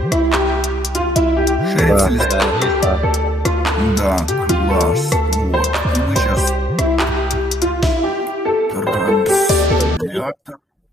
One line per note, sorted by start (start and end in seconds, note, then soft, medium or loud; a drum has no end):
0.01 0.11 G3 loud
0.12 0.96 C2 loud
0.12 0.30 E4 medium
0.12 cross-stick medium
0.12 closed hi-hat medium
0.32 0.91 G4 medium
0.32 clap loud
0.64 closed hi-hat medium
0.85 closed hi-hat medium
0.95 1.07 D2 loud
0.95 1.13 F4 medium
0.95 closed hi-hat medium
1.05 1.15 C2 loud
1.16 1.59 C2 loud
1.16 1.34 E4 loud
1.16 closed hi-hat medium
1.37 1.76 G4 medium
1.47 closed hi-hat medium
1.57 1.77 G3 loud
1.78 2.53 C2 loud
1.78 1.97 A4 medium
1.78 cross-stick medium
1.78 closed hi-hat medium
1.99 closed hi-hat medium
2.20 2.38 C5 medium
2.31 closed hi-hat medium
2.41 2.59 A4 medium
2.41 clap loud
2.51 2.68 C3 loud
2.62 2.80 G4 medium
2.62 cross-stick loud
2.62 closed hi-hat medium
2.67 2.82 C2 loud
2.82 3.03 D2 loud
2.82 3.01 D5 medium
2.82 closed hi-hat medium
3.03 3.43 D2 loud
3.03 3.21 A4 medium
3.14 closed hi-hat medium
3.45 4.30 D2 loud
3.45 3.63 F4 medium
3.45 cross-stick medium
3.45 closed hi-hat medium
3.66 4.24 A4 medium
3.66 clap loud
3.97 closed hi-hat medium
4.18 closed hi-hat medium
4.28 4.40 D3 loud
4.28 4.47 G4 medium
4.28 closed hi-hat medium
4.39 4.49 D2 medium
4.49 4.92 D2 loud
4.49 4.67 F4 loud
4.49 closed hi-hat medium
4.70 5.09 A4 medium
4.81 closed hi-hat medium
4.91 5.11 D3 loud
5.12 5.82 D2 loud
5.12 5.51 A4 medium
5.12 cross-stick medium
5.12 closed hi-hat medium
5.33 closed hi-hat medium
5.54 5.72 C5 medium
5.64 closed hi-hat medium
5.74 6.13 D5 medium
5.74 clap loud
5.85 6.07 D2 loud
5.95 closed hi-hat medium
6.06 6.15 A2 loud
6.16 6.36 C2 loud
6.16 6.34 C5 medium
6.16 closed hi-hat medium
6.37 6.70 C2 loud
6.37 6.55 G4 medium
6.47 closed hi-hat medium
6.68 6.78 G3 loud
6.78 7.63 C2 loud
6.78 6.97 E4 medium
6.78 cross-stick medium
6.78 closed hi-hat medium
6.99 7.58 G4 medium
6.99 clap loud
7.31 closed hi-hat medium
7.51 closed hi-hat medium
7.62 7.74 D2 loud
7.62 7.80 F4 medium
7.62 closed hi-hat medium
7.72 7.82 C2 loud
7.82 8.01 E4 loud
7.82 kick loud
7.82 snare medium
8.03 8.43 G4 medium
8.45 8.63 A4 medium
8.87 9.05 C5 medium
9.08 9.26 A4 medium
9.29 9.47 G4 medium
9.49 9.69 D2 loud
9.49 9.67 D5 medium
9.49 closed hi-hat medium
9.49 downlifter medium
9.70 9.97 D2 loud
9.70 9.88 A4 medium
9.80 closed hi-hat medium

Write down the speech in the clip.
шерится? Да, ли? Да, есть. Да. да, класс. Вот. И мы сейчас транслятор